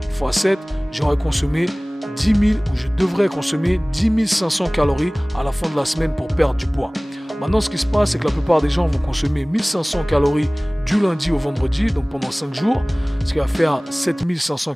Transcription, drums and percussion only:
0.02 closed hi-hat
0.36 snare, closed hi-hat
0.68 closed hi-hat
1.02 kick, closed hi-hat
1.34 kick, closed hi-hat
1.67 snare, closed hi-hat
2.02 closed hi-hat
2.20 kick
2.34 kick, closed hi-hat
2.52 closed hi-hat
2.66 kick, closed hi-hat
3.00 snare, closed hi-hat
3.32 closed hi-hat
3.65 kick, closed hi-hat
3.98 kick, closed hi-hat
4.31 snare, closed hi-hat
4.65 closed hi-hat
4.84 kick
4.98 closed hi-hat
5.15 kick, closed hi-hat
5.30 closed hi-hat
5.64 snare, closed hi-hat
5.96 closed hi-hat
6.29 kick, closed hi-hat
6.62 kick, closed hi-hat
6.95 snare, closed hi-hat
7.29 closed hi-hat
7.47 kick
7.62 closed hi-hat
7.80 snare, closed hi-hat
7.94 kick, closed hi-hat
8.28 snare, closed hi-hat
8.59 closed hi-hat
8.93 kick, closed hi-hat
9.25 kick, closed hi-hat
9.58 snare, closed hi-hat, tambourine
9.93 closed hi-hat
10.11 kick
10.26 closed hi-hat
10.43 kick, closed hi-hat
10.57 closed hi-hat
10.91 snare, closed hi-hat, tambourine
11.23 closed hi-hat
11.56 kick, closed hi-hat
11.88 kick, closed hi-hat
12.22 snare, closed hi-hat, tambourine
12.56 closed hi-hat
12.75 kick
12.89 kick, closed hi-hat
13.07 closed hi-hat
13.21 kick, closed hi-hat
13.55 snare, closed hi-hat, tambourine
13.86 closed hi-hat
14.20 closed hi-hat

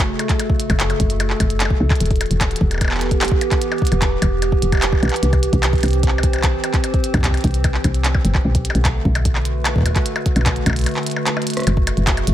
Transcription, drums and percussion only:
0.19 closed hi-hat, percussion blips
0.29 kick, clap, closed hi-hat
0.40 closed hi-hat, percussion blips
0.50 kick
0.60 closed hi-hat
0.70 kick, closed hi-hat, percussion blips
0.80 clap, closed hi-hat
0.90 closed hi-hat, percussion blips
1.00 kick, closed hi-hat
1.10 closed hi-hat
1.20 closed hi-hat, percussion blips
1.30 clap
1.40 kick, closed hi-hat, percussion blips
1.50 closed hi-hat
1.60 clap, closed hi-hat
1.65 percussion blips
1.70 kick
1.90 kick, clap, closed hi-hat, percussion blips
1.95 closed hi-hat
2.00 closed hi-hat
2.06 closed hi-hat
2.11 kick, closed hi-hat
2.16 closed hi-hat
2.21 closed hi-hat, percussion blips
2.26 closed hi-hat
2.31 closed hi-hat
2.41 kick, clap, closed hi-hat, percussion blips
2.51 closed hi-hat
2.56 closed hi-hat
2.61 kick
2.71 closed hi-hat, percussion blips
2.74 percussion blips
2.78 kick, closed hi-hat, percussion blips
2.81 percussion blips
2.85 percussion blips
2.88 clap, percussion blips
2.91 clap, percussion blips
2.98 clap
3.01 clap, closed hi-hat
3.05 clap
3.08 kick, clap, closed hi-hat
3.21 clap, closed hi-hat, percussion blips
3.25 closed hi-hat
3.28 kick, closed hi-hat
3.41 closed hi-hat, percussion blips
3.51 kick, clap, closed hi-hat
3.62 closed hi-hat
3.72 closed hi-hat, percussion blips
3.78 kick, closed hi-hat
3.85 closed hi-hat
3.87 closed hi-hat
3.92 closed hi-hat, percussion blips
4.02 kick, clap, closed hi-hat
4.22 kick, closed hi-hat, percussion blips
4.42 closed hi-hat, percussion blips
4.52 kick
4.62 closed hi-hat
4.72 kick, closed hi-hat, percussion blips
4.75 percussion blips
4.77 percussion blips
4.80 clap, closed hi-hat, percussion blips
4.82 percussion blips
4.87 percussion blips
4.90 kick, percussion blips
4.92 percussion blips
4.95 percussion blips
4.98 percussion blips
5.00 closed hi-hat, percussion blips
5.03 percussion blips
5.05 percussion blips
5.08 closed hi-hat, percussion blips
5.10 clap, percussion blips
5.16 closed hi-hat
5.23 closed hi-hat
5.33 kick, closed hi-hat, percussion blips
5.43 closed hi-hat
5.53 kick, closed hi-hat
5.63 clap, closed hi-hat, percussion blips
5.73 kick, closed hi-hat
5.76 closed hi-hat
5.78 closed hi-hat
5.81 closed hi-hat
5.83 closed hi-hat, percussion blips
5.86 closed hi-hat
5.88 closed hi-hat
5.91 closed hi-hat
5.93 closed hi-hat
6.03 kick, closed hi-hat
6.08 clap
6.18 percussion blips
6.23 kick, closed hi-hat
6.33 closed hi-hat, percussion blips
6.36 percussion blips
6.38 percussion blips
6.41 kick, clap, closed hi-hat, percussion blips
6.44 percussion blips
6.49 percussion blips
6.51 percussion blips
6.64 closed hi-hat, percussion blips
6.74 kick, clap, closed hi-hat
6.84 closed hi-hat, percussion blips
6.94 kick, closed hi-hat
7.04 closed hi-hat
7.14 kick, closed hi-hat, percussion blips
7.17 kick
7.21 kick
7.24 kick, clap, closed hi-hat
7.27 kick
7.31 kick, closed hi-hat, percussion blips
7.37 closed hi-hat
7.41 closed hi-hat
7.44 kick, closed hi-hat
7.47 closed hi-hat
7.51 closed hi-hat
7.54 closed hi-hat
7.64 kick, closed hi-hat, percussion blips
7.74 clap
7.84 kick, closed hi-hat, percussion blips
7.94 closed hi-hat
8.05 clap, closed hi-hat
8.15 kick, percussion blips
8.25 closed hi-hat
8.35 kick, clap, percussion blips
8.55 kick, closed hi-hat
8.65 closed hi-hat
8.70 percussion blips
8.75 closed hi-hat
8.85 kick, clap, closed hi-hat, percussion blips
9.05 kick
9.15 closed hi-hat, percussion blips
9.25 kick, closed hi-hat
9.35 clap, percussion blips
9.45 closed hi-hat
9.65 clap, closed hi-hat, percussion blips
9.76 kick
9.78 kick
9.81 kick
9.83 kick, closed hi-hat, percussion blips
9.86 kick
9.88 kick
9.91 kick
9.93 kick, clap, closed hi-hat
9.96 kick
10.06 closed hi-hat
10.16 closed hi-hat, percussion blips
10.26 kick, closed hi-hat
10.36 closed hi-hat, percussion blips
10.41 percussion blips
10.46 kick, clap, closed hi-hat, percussion blips
10.51 percussion blips
10.56 closed hi-hat
10.66 kick, closed hi-hat, percussion blips
10.70 percussion blips
10.73 closed hi-hat, percussion blips
10.79 closed hi-hat
10.81 closed hi-hat
10.84 closed hi-hat
10.86 closed hi-hat, percussion blips
10.89 closed hi-hat
10.94 clap, closed hi-hat
10.96 closed hi-hat
11.03 closed hi-hat
11.06 closed hi-hat
11.10 closed hi-hat
11.11 closed hi-hat
11.16 percussion blips
11.27 cross-stick, clap, closed hi-hat
11.37 cross-stick, percussion blips
11.42 closed hi-hat
11.47 closed hi-hat
11.50 closed hi-hat
11.54 cross-stick, closed hi-hat
11.57 cross-stick, closed hi-hat
11.60 cross-stick, closed hi-hat
11.63 cross-stick, closed hi-hat
11.67 cross-stick, closed hi-hat, percussion blips
11.69 cross-stick
11.72 cross-stick
11.75 kick, cross-stick
11.87 closed hi-hat, percussion blips
11.97 closed hi-hat
12.07 kick, clap, closed hi-hat
12.17 closed hi-hat, percussion blips
12.27 closed hi-hat

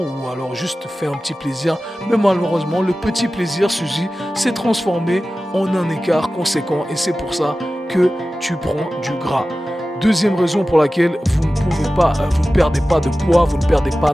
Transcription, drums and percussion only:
1.14 low woodblock
4.36 low woodblock
9.07 low woodblock
10.54 low woodblock
11.26 kick, closed hi-hat, shaker
11.42 closed hi-hat
11.56 shaker
11.71 closed hi-hat, low woodblock, shaker
11.74 shaker
11.79 shaker
11.81 shaker
11.83 snare, closed hi-hat, shaker
11.85 shaker
12.01 closed hi-hat
12.15 shaker
12.31 shaker
12.43 kick, closed hi-hat, shaker
12.60 closed hi-hat, low woodblock
12.73 kick, shaker
12.90 closed hi-hat, low woodblock, shaker
13.03 closed hi-hat
13.12 shaker
13.20 closed hi-hat
13.32 kick, snare, shaker
13.49 shaker
13.61 kick, closed hi-hat, shaker
13.78 closed hi-hat
13.91 shaker

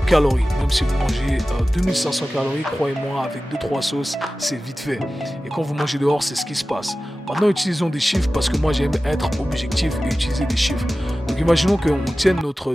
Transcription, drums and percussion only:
0.11 open hi-hat
0.30 kick, closed hi-hat
0.50 closed hi-hat
0.61 kick
0.70 closed hi-hat
0.89 closed hi-hat
1.09 snare, closed hi-hat
1.28 kick, closed hi-hat
1.39 snare
1.48 closed hi-hat
1.59 kick
1.68 closed hi-hat
1.73 closed hi-hat
1.79 closed hi-hat
1.83 closed hi-hat
2.66 clap
4.23 clap
5.79 clap
7.36 clap
8.15 kick, snare, closed hi-hat
8.34 closed hi-hat
8.54 kick, snare, closed hi-hat
8.74 closed hi-hat
8.93 kick, snare, closed hi-hat
9.13 closed hi-hat
9.32 kick, snare, closed hi-hat
9.52 closed hi-hat
9.72 kick, snare, closed hi-hat
9.91 closed hi-hat
10.11 kick, snare, closed hi-hat
10.30 closed hi-hat
10.50 kick, snare, closed hi-hat
10.70 closed hi-hat
10.89 kick, snare, closed hi-hat
11.09 closed hi-hat
11.29 kick, snare, closed hi-hat
11.48 closed hi-hat
11.68 kick, snare, closed hi-hat
11.88 closed hi-hat
12.07 kick, snare, closed hi-hat
12.27 closed hi-hat

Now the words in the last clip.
calories. Même si vous mangez 2500 euh, calories, croyez-moi, avec 2-3 sauces, c'est vite fait. Et quand vous mangez dehors, c'est ce qui se passe. Maintenant, utilisons des chiffres parce que moi, j'aime être objectif et utiliser des chiffres. Donc, imaginons qu'on tienne notre